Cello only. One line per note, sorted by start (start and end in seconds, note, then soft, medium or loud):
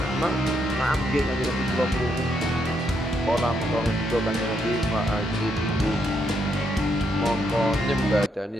0.00 0.23 F4 medium
0.22 0.71 D#4 loud
0.71 1.64 G4 loud
1.93 2.32 G4 loud
2.30 2.68 F#4 loud
2.66 2.91 G4 loud
2.90 3.14 E4 medium
3.15 3.64 E4 loud
3.63 3.89 D4 medium
3.88 4.35 C#4 medium
4.36 4.61 C#4 medium
4.59 5.32 E4 medium
5.81 6.03 B3 medium
6.07 6.28 A3 medium
6.30 6.56 B3 medium
6.55 6.81 C#4 medium
6.79 7.02 D4 medium
7.03 7.47 D4 loud
7.52 7.73 D4 loud
7.77 7.98 F4 loud
8.01 8.26 D#4 medium